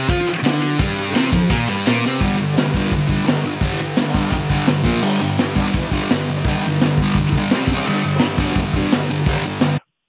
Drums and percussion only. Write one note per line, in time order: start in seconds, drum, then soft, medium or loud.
0.09 kick loud
0.09 ride loud
0.27 ride medium
0.45 snare loud
0.45 ride loud
0.62 ride medium
0.79 kick loud
0.79 ride loud
0.98 ride medium
1.15 snare loud
1.15 ride loud
1.32 kick loud
1.32 ride medium
1.50 kick loud
1.50 ride loud
1.67 ride medium
1.86 snare loud
1.86 ride medium
2.05 snare medium
2.21 kick loud
2.21 open hi-hat medium
2.39 open hi-hat medium
2.57 snare loud
2.57 open hi-hat medium
2.74 kick medium
2.74 open hi-hat medium
2.85 snare soft
2.92 kick medium
2.92 open hi-hat medium
3.09 kick medium
3.09 open hi-hat medium
3.27 snare loud
3.27 open hi-hat medium
3.44 open hi-hat medium
3.60 kick loud
3.60 open hi-hat medium
3.78 open hi-hat medium
3.96 snare loud
3.96 open hi-hat medium
4.13 kick medium
4.13 open hi-hat medium
4.31 kick medium
4.31 open hi-hat medium
4.50 kick medium
4.50 open hi-hat medium
4.66 snare loud
4.66 open hi-hat medium
4.84 kick loud
4.84 open hi-hat medium
5.02 crash loud
5.20 open hi-hat medium
5.38 snare loud
5.38 open hi-hat medium
5.56 kick medium
5.56 open hi-hat medium
5.66 snare soft
5.74 kick medium
5.74 open hi-hat medium
5.91 kick medium
5.91 open hi-hat medium
6.10 snare loud
6.10 open hi-hat medium
6.28 open hi-hat medium
6.45 kick loud
6.45 open hi-hat medium
6.64 open hi-hat medium
6.80 snare loud
6.80 open hi-hat medium
6.97 kick medium
6.97 open hi-hat medium
7.08 snare soft
7.15 kick medium
7.15 open hi-hat medium
7.32 kick medium
7.32 open hi-hat medium
7.50 snare loud
7.50 open hi-hat medium
7.67 kick loud
7.67 open hi-hat medium
7.85 crash medium
8.02 open hi-hat medium
8.18 snare loud
8.18 open hi-hat medium
8.38 kick medium
8.38 open hi-hat medium
8.49 snare soft
8.56 kick medium
8.56 open hi-hat medium
8.73 kick medium
8.73 open hi-hat medium
8.91 snare loud
8.91 open hi-hat medium
9.10 open hi-hat medium
9.26 kick loud
9.26 open hi-hat medium
9.44 open hi-hat medium
9.60 snare loud
9.60 open hi-hat medium